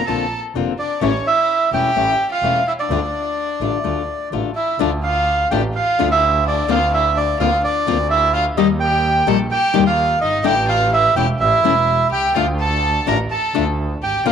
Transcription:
0.06 A#1 D3 A#3 C4 F4 A4 A5
0.55 F1 D3 A#3 C4 F4
0.79 D4 D5
1.01 A1 E3 A3 C#4 E4 C#5
1.26 E4 E5
1.72 E1 E3 A3 C#4 E4 G4 G5
1.96 A1 E3 A3 C#4 E4
2.32 F4 F5
2.43 E1 E3 A3 C#4 E4
2.68 E4 E5
2.79 D4 D5
2.90 D2 D3 A3 D4 F4
3.61 A1 D3 A3 D4 F4
3.84 D2 D3 A3 D4 F4
4.32 A1 D3 A3 D4 F4
4.56 E4 E5
4.79 D2 D3 A3 D4 F4 D5
5.04 F4 F5
5.51 A1 D3 A3 D4 F4 G4 G5
5.75 F4 F5
5.99 D2 D3 A3 D4 F4
6.11 E4 E5
6.47 D4 D5
6.68 D2 D3 A#3 C4 F4 F5
6.92 E4 E5
7.15 D4 D5
7.39 D2 D3 A#3 C4 F4 F5
7.64 D4 D5
7.87 D2 D3 A#3 C4 F4
8.10 E4 E5
8.33 F4 F5
8.57 D#2 D#3 G3 A#3 D#4 G4 D#5
8.80 G4 G5
9.27 A#1 D#3 G3 A#3 D#4 G4 A4 A5
9.51 G4 G5
9.74 D#2 D#3 G3 A#3 D#4 G4
9.86 F4 F5
10.21 G1 D#4 D#5
10.44 A1 D3 A3 D4 E4 G4 G5
10.68 F4 F5
10.92 E4 E5
11.15 E1 E3 A3 C#4 E4 G4 G5
11.39 A1 E4 E5
11.62 E1 E3 A3 C#4 E4
12.11 C2 G4 G5
12.34 D2 D3 A3 D4 F4 F5
12.60 A4 A5
13.06 A1 D3 A3 D4 F4 A#4 A#5
13.31 A4 A5
13.54 D2 D3 A3 D4 F4
14.02 G#1 G4 G5
14.25 A#1 D3 A#3 C4 F4 F5

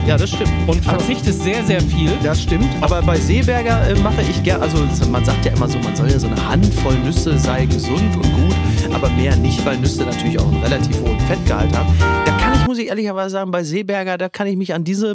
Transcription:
0.05 A2 D3, snare, shekere
0.18 closed hi-hat, shekere
0.32 E3 D4 G4, muted fingered electric bass stroke, snare, closed hi-hat, shekere
0.45 E2 A#3 D4 G4, kick, closed hi-hat, shekere
0.59 F3, shekere
0.72 kick, closed hi-hat, shekere
0.86 A#2 D3 D4 G4, closed hi-hat, shekere
0.99 G3 A#3 D4 G4, snare, closed hi-hat, shekere
1.13 shekere
1.26 E3 G3, closed hi-hat, shekere
1.40 D4 G4, shekere
1.52 F3 A#3 D4 G4, closed hi-hat, shekere
1.67 E3, closed hi-hat, shekere
1.79 D2 D3, kick, closed hi-hat, shekere
1.93 C3 D4 G4, shekere
2.06 A#3 D4 G4, snare, closed hi-hat, shekere
2.21 A#2 D3, closed hi-hat, shekere
2.33 closed hi-hat, shekere
2.47 E3 D4 G4, kick, shekere
2.60 C3 A#3 D4 G4, kick, open hi-hat, shekere
2.75 F3, shekere
2.87 muted fingered electric bass stroke, kick, closed hi-hat, shekere
3.01 E2 D3 D4 G4, kick, shekere
3.14 G3 A#3 D4, snare, closed hi-hat, shekere
3.28 E2, closed hi-hat, shekere
3.41 E3, closed hi-hat, shekere
3.55 D4 G4, muted fingered electric bass stroke, closed hi-hat, shekere
3.69 A1 F3 A#3 D4 G4, closed hi-hat, shekere
3.83 kick, shekere
3.95 D2 D3 F3 C4 E4 F4 G4, kick, closed hi-hat, shekere
4.09 C3 C4 E4 G4, snare, shekere
4.21 F3 C4 E4 G4, snare, closed hi-hat, shekere
4.36 G2 D3, shekere
4.47 C4 E4 F4 A4, closed hi-hat, shekere
4.62 E3 C4 E4 G4, muted fingered electric bass stroke, snare, closed hi-hat, shekere
4.75 D2 F3 C4 E4 G4, kick, closed hi-hat, shekere
4.90 F3, shekere
5.01 C4 E4 F4 G4, kick, closed hi-hat, shekere
5.16 A1 C4 E4 G4, closed hi-hat, shekere
5.28 F3 G3 C4 E4 G4, snare, closed hi-hat, shekere
5.43 shekere
5.55 D3 E3 C4 E4 F4 G4, closed hi-hat, shekere
5.70 C4 E4 G4, shekere
5.82 F3 C4 E4 G4, closed hi-hat, shekere
5.97 D3, closed hi-hat, shekere
6.09 C2 D3 C4 E4 F4 G4, kick, closed hi-hat, shekere
6.23 C3 C4 E4 G4, shekere
6.36 F3 C4 E4 G4, snare, closed hi-hat, shekere
6.50 A1 D3, closed hi-hat, shekere
6.62 C4 E4 F4 G4, closed hi-hat, shekere
6.77 E3 C4 E4 G4, snare, shekere
6.89 C3 F3 C4 E4 G4, kick, closed hi-hat, shekere
7.04 F3, shekere
7.16 C4 E4 F4 G4, muted fingered electric bass stroke, kick, closed hi-hat, shekere
7.30 D2 D3 C4 E4 G4, shekere
7.43 F3 G3 C4 E4 G4, snare, closed hi-hat, shekere
7.58 D2, snare, closed hi-hat, shekere
7.69 E3 C4 E4 F4 G4, closed hi-hat, shekere
7.84 C4 E4 G4, muted fingered electric bass stroke, closed hi-hat, shekere
7.96 F2 F3 C4 E4 G4, closed hi-hat, shekere
8.11 shekere
8.22 E2 D3 A#3 D4 E4 G4, kick, closed hi-hat, shekere
8.37 C3 D4 G4, shekere
8.50 A#3 D4 G4, snare, closed hi-hat, shekere
8.64 A2 D3, shekere
8.76 A#3 D4 E4 A#4, closed hi-hat, shekere
8.90 E3 D4 G4, muted fingered electric bass stroke, snare, closed hi-hat, shekere
9.04 E2 A#3 D4 G4, kick, closed hi-hat, shekere
9.17 F3, shekere
9.30 A#3 D4 E4 G4, kick, closed hi-hat, shekere
9.44 A#2 D3 D4 G4, closed hi-hat, shekere
9.57 G3 A#3 D4 G4, snare, closed hi-hat, shekere
9.72 snare, shekere
9.84 E3 A#3 D4 E4 G4, closed hi-hat, shekere
9.98 D4 G4, shekere
10.11 F3 A#3 D4 G4, closed hi-hat, shekere
10.26 E3, closed hi-hat, shekere
10.38 D2 D3 A#3 D4 E4 G4, kick, closed hi-hat, shekere
10.52 C3 D4 G4, shekere
10.65 A#3 D4 G4, snare, closed hi-hat, shekere
10.79 A#2 D3, closed hi-hat, shekere
10.92 A#3 D4 E4 A4, closed hi-hat, shekere
11.06 E3 D4 G4, kick, shekere
11.19 C3 A#3 D4 G4, kick, open hi-hat, shekere
11.33 F3, shekere
11.46 A#3 D4 E4 A#4, muted fingered electric bass stroke, kick, closed hi-hat, shekere
11.60 E2 D3 D4 G4, kick, shekere
11.73 G3 D4 G4, muted clean electric guitar stroke, snare, closed hi-hat, shekere
11.87 E2, snare, closed hi-hat, shekere
12.00 A#2 G3 A#3 D4 E4 G4 A#4, muted clean electric guitar stroke, closed hi-hat, shekere
12.13 D4 G4, muted fingered electric bass stroke, closed hi-hat, shekere
12.26 G2 F3 A#3 D4 G4, closed hi-hat, shekere
12.41 A2 F3 A4, kick, shekere
12.53 D2 D3 F3 C4 E4 F4 G4, kick, crash, shekere

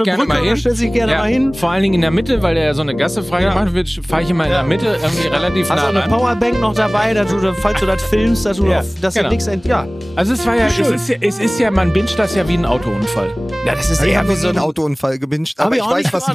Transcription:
0.27 A#1 G3 C4 F4 A#4 D5
0.83 G3 C4 F4 A#4 F5
1.31 F1 D3 A3 G4 C5 D#5
1.88 F3 A#3 D#4 A4 C5
2.35 A#1 D3 A3 G4 C5 D#5
2.92 G3 C4 F4 A#4 D5
3.40 F1 G3 C4 F4 A#4 D5
4.09 G3 C4 F4 A#4 D5
4.31 F4, muted upright bass stroke
4.44 A#1 C5, ride
4.66 A3 D4 G4 A#4 C5 D#5
4.79 hi-hat pedal, ride
5.00 ride
5.13 G3 C4 F4 A#4 C5 D5, ride
5.35 D5, snare, ride
5.48 F2 G3 C4 F4 A#4 D5
5.83 hi-hat pedal, ride
6.05 A#3 D#4 A4 D5 F5, ride
6.18 F4, hi-hat pedal, ride
6.40 F4, muted upright bass stroke, snare
6.52 A#1 G3 C4 F4 A#4 C5 D5, ride
6.76 D5
6.87 G#3 C#4 F#4 B4 D#5, hi-hat pedal, ride
7.10 G3 C4 F4 A#4 D5
7.23 A4, ride
7.44 C5
7.57 F1, ride
7.92 ride
8.12 F3 A#3 D#4 A4 C5
8.26 hi-hat pedal, ride
8.48 muted upright bass stroke
8.61 D#2 G3 C4 F4 A#4 D5, ride
8.96 hi-hat pedal, ride
9.18 ride
9.30 E2 G3 C4 F4 A#4 F5, ride
9.53 ride
9.64 D#2 G3 C4 F4 A#4 D5, ride
10.01 hi-hat pedal, ride
10.36 F4, ride
10.47 F2
10.58 E2 F4, snare, ride
10.70 A#2
10.93 ride
11.06 hi-hat pedal, ride
11.25 F#4
11.31 G4
11.40 F3 A#3 D#4 A4 C5, ride
11.44 A#4
11.63 muted upright bass stroke
11.72 D#2 G3 C4 F4 A#4 C#5 D5, ride
11.77 D5
11.97 snare
12.10 snare, hi-hat pedal
12.22 snare
12.30 D3 A3 G4 C5 D#5, snare
12.45 A1 F4, snare
12.66 F4, kick, crash
12.80 A#1 C5
13.02 A#4, snare, ride
13.14 hi-hat pedal
13.36 G3 C4 F4 A#4 D5
13.49 C5, ride
13.73 D5
13.84 A#1, ride
14.06 G3 C4 F4 A#4 D5
14.19 ride
14.40 snare
14.53 A3 D4 F4 G4 C5 D#5, hi-hat pedal, ride

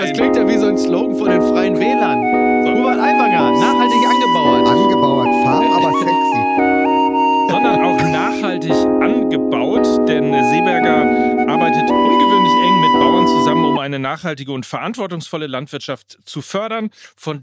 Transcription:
Already playing: C4 D#4 F4 G#4 D#5
0.20 C4 D#4 F4 G#4 D#5
1.26 B3 D#4 F#4 G#4 D#5
1.80 G#5
2.22 F#5
2.32 B3 D#4 F#4 G#4 D#5
2.87 F#5
3.02 G#5
3.39 B3 D4 E4 G4 D5 B5
4.45 B3 D4 E4 F#4 D5
4.53 G4
5.26 G#5
5.51 C#4 D#4 F#4 A#4 D#5 A#5
5.94 C#6
6.05 A#5
6.32 G#5
6.57 C#4 D#4 F#4 A#4 D#5 F#5
6.85 A#5
7.12 A#5
7.54 G#5
7.63 C4 D#4 F4 G#4 D5
7.71 D#5
8.69 C4 D#4 F4 G#4 D#5
9.76 B3 D#4 F#4 G#4 D#5
10.30 G#5
10.72 F#5
10.82 A#3 D#4 F#4 G#4 D#5
10.88 B3
11.37 F#5
11.52 G#5
11.88 B3 D4 E4 F#4 D5 B5
11.95 G4
12.94 B3 D4 E4 G4 E5

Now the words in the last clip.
das klingt ja wie so ein Slogan von den Freien Wählern. So. Hubert Aiwanger, nachhaltig angebauert. Angebauert, Farm, aber sexy. Sondern auch nachhaltig angebaut, denn Seeberger arbeitet ungewöhnlich eng mit Bauern zusammen, um eine nachhaltige und verantwortungsvolle Landwirtschaft zu fördern, von